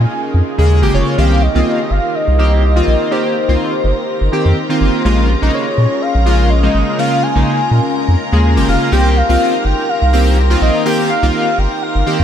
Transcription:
Already playing: analog synth pad C#4 F4 G#4 A#4, soft synth lead G#5
0.34 analog synth bass F2
0.58 analog synth bass D#2, analog polysynth C#3 G#3 A#3 G#4
0.82 analog synth bass G#1, analog polysynth C#3 G#3 A#3 G4
0.94 analog synth bass F1, analog polysynth C#3 G#3 A#3 F4, soft synth lead C#5
1.18 analog synth bass C2, analog polysynth D#3 A#3 C4 G4, analog synth pad D#4 G4 C6, string machine A#4 A#5, soft synth lead F5
1.42 soft synth lead D#5
1.55 analog synth bass C2, analog polysynth D#3 A#3 C4 F4
1.91 analog synth bass G1, soft synth lead F5
2.15 soft synth lead D#5
2.28 analog synth bass C2
2.39 analog polysynth D#3 A#3 C4 G4
2.63 soft synth lead D#5
2.76 analog polysynth D#3 A#3 C4 F4
2.87 analog synth bass A#1
3.11 analog polysynth D#3 A#3 C4 G4, soft synth lead C5
3.48 analog synth bass C2, analog polysynth D#3 A#3 C4 F4
3.84 analog synth bass G1
4.21 analog synth bass G1
4.32 analog polysynth D#3 A#3 C4 G4
4.46 analog synth bass F2
4.69 analog polysynth D#3 A#3 C4 F4
4.81 analog synth bass G1
5.05 analog synth bass A#1, analog polysynth C#3 G#3 A#3 F4, analog synth pad C#4 F4 G#4
5.42 analog synth bass A#1, analog polysynth C#3 G#3 A#3 D#4
5.54 soft synth lead C#5
5.78 analog synth bass A#2
6.02 soft synth lead F5
6.15 analog synth bass A#1
6.26 analog polysynth C#3 G#3 A#3 F4
6.50 soft synth lead D#5
6.63 analog polysynth C#3 G#3 A#3 D#4
6.75 analog synth bass G#1
6.98 analog polysynth C#3 G#3 A#3 F4, analog synth pad A#4, soft synth lead F5
7.23 soft synth lead G#5
7.35 analog synth bass A#1, analog polysynth C#3 G#3 A#3 D#4
7.71 analog synth bass A#2
8.08 analog synth bass F2
8.32 analog synth bass D#2, analog polysynth C#3 G#3 A#3 G#4
8.56 analog synth bass G#1, analog polysynth C#3 G#3 A#3 G4
8.68 analog synth bass F1, analog polysynth C#3 G#3 A#3 F4, soft synth lead F5
8.92 analog synth bass C2, analog polysynth D#3 A#3 C4 G4, analog synth pad D#4 G4, soft synth lead G5
9.17 soft synth lead F5
9.29 analog synth bass C2, analog polysynth D#3 A#3 C4 F4
9.65 analog synth bass G1, soft synth lead G5
9.89 soft synth lead F5
10.02 analog synth bass C2
10.13 analog polysynth D#3 A#3 C4 G4
10.50 analog polysynth D#3 A#3 C4 F4
10.62 analog synth bass A#1, soft synth lead D#5
10.85 analog polysynth D#3 A#3 C4 G4, soft synth lead G5
11.10 soft synth lead F5
11.23 analog synth bass C2, analog polysynth D#3 A#3 C4 F4
11.58 analog synth bass G1, soft synth lead G5
11.83 soft synth lead F5
11.95 analog synth bass G1
12.06 analog polysynth D#3 A#3 C4 G4
12.20 analog synth bass F2

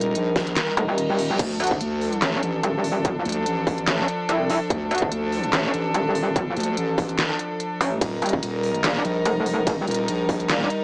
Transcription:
Already playing: wobble bass D#1, string section G3 D#4 A#4
0.01 closed hi-hat
0.15 wobble bass A#1, closed hi-hat
0.36 kick, snare, open hi-hat
0.47 closed hi-hat
0.56 snare, clap, closed hi-hat, reverse cymbal
0.77 wobble bass F1, closed hi-hat
0.88 wobble bass D#1
0.98 closed hi-hat
1.19 open hi-hat
1.39 wobble bass D2, string section F3 D4 A4, kick, closed hi-hat, crash
1.60 wobble bass D2, closed hi-hat
1.64 closed hi-hat
1.67 closed hi-hat
1.71 kick
1.81 wobble bass D2, closed hi-hat
2.01 open hi-hat
2.13 closed hi-hat
2.22 wobble bass A1, snare, clap, closed hi-hat
2.43 wobble bass A1, closed hi-hat
2.63 wobble bass D#1, closed hi-hat
2.84 open hi-hat
3.05 wobble bass D1, kick, closed hi-hat
3.25 wobble bass D2, closed hi-hat
3.29 closed hi-hat
3.32 closed hi-hat
3.46 wobble bass A1, closed hi-hat
3.67 kick, open hi-hat
3.78 closed hi-hat
3.88 wobble bass A1, snare, clap, closed hi-hat
4.08 closed hi-hat
4.29 wobble bass C2, closed hi-hat
4.50 open hi-hat
4.70 wobble bass D2, kick, closed hi-hat
4.91 wobble bass D2, closed hi-hat
4.95 closed hi-hat
4.98 closed hi-hat
5.02 kick
5.12 wobble bass D2, closed hi-hat
5.32 open hi-hat
5.44 closed hi-hat
5.53 wobble bass A1, snare, clap, closed hi-hat
5.74 wobble bass A1, closed hi-hat
5.94 wobble bass D#1, closed hi-hat
6.15 open hi-hat
6.36 wobble bass D1, kick, closed hi-hat
6.57 wobble bass D2, closed hi-hat
6.60 closed hi-hat
6.63 closed hi-hat
6.77 wobble bass A1, closed hi-hat
6.98 kick, open hi-hat
7.09 closed hi-hat
7.19 snare, clap, closed hi-hat
7.39 closed hi-hat
7.60 closed hi-hat
7.81 wobble bass A1, open hi-hat
8.01 wobble bass D#1, string section G3 D#4 A#4, kick, closed hi-hat, ride
8.22 wobble bass D#1, closed hi-hat
8.26 closed hi-hat
8.29 closed hi-hat
8.33 kick
8.43 wobble bass D#1, closed hi-hat, ride
8.63 open hi-hat
8.75 closed hi-hat
8.84 wobble bass A#1, snare, clap, closed hi-hat, ride
9.05 wobble bass A#1, closed hi-hat
9.25 wobble bass F1, closed hi-hat, ride
9.46 open hi-hat
9.67 wobble bass E1, kick, closed hi-hat, ride
9.88 wobble bass D#1, closed hi-hat
9.91 closed hi-hat
9.94 closed hi-hat
10.08 wobble bass A#1, closed hi-hat, ride
10.29 kick, open hi-hat
10.40 closed hi-hat
10.50 wobble bass A#1, snare, clap, closed hi-hat, ride
10.70 closed hi-hat

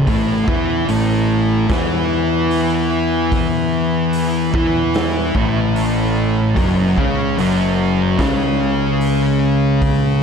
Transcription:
0.07 fingered electric bass A1, distorted electric guitar A2 A3, kick, open hi-hat
0.47 fingered electric bass E2, distorted electric guitar E3 E4, kick
0.88 fingered electric bass A1, distorted electric guitar A2 A3, open hi-hat
1.69 fingered electric bass E2, distorted electric guitar E3 E4, kick, snare, open hi-hat
2.51 open hi-hat
3.32 kick, open hi-hat
4.13 open hi-hat
4.54 fingered electric bass E2, distorted electric guitar E3 E4, kick
4.94 snare, open hi-hat
5.35 fingered electric bass A1, distorted electric guitar A2 A3, kick
5.76 open hi-hat
6.55 fingered electric bass F#1, distorted electric guitar F#2 F#3, kick, open hi-hat
6.97 fingered electric bass C#2, distorted electric guitar C#3 C#4, kick
7.37 fingered electric bass F#1, distorted electric guitar F#2 F#3, open hi-hat
8.19 fingered electric bass C#2, distorted electric guitar C#3 C#4, kick, snare, open hi-hat
9.01 open hi-hat
9.82 kick, open hi-hat

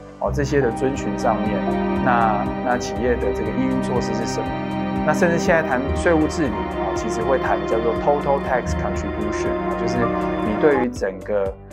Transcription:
0.25 double bass section C2, cello section C3, viola section G3 D#4, ambient pad G4 D#5 G5
0.61 grand piano G5
1.66 grand piano F4 F5
2.71 grand piano G4 G5
3.05 double bass section C2, cello section C3, viola section G3 D#4, ambient pad G4 D#5 G5
5.84 double bass section D#2, cello section D#3, viola section F#3 F4, ambient pad F4 D#5 F5
6.53 grand piano A#5
8.62 double bass section D#2, cello section D#3, viola section F#3 F4, ambient pad D#4 F4 F5
10.02 grand piano D5 D6
10.74 grand piano G#5

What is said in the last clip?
哦，这些的遵循上面，那那企业的这个应运措施是什么？那甚至现在谈税务治理啊，其实会谈的叫做 total tax contribution 啊，就是 你对于整个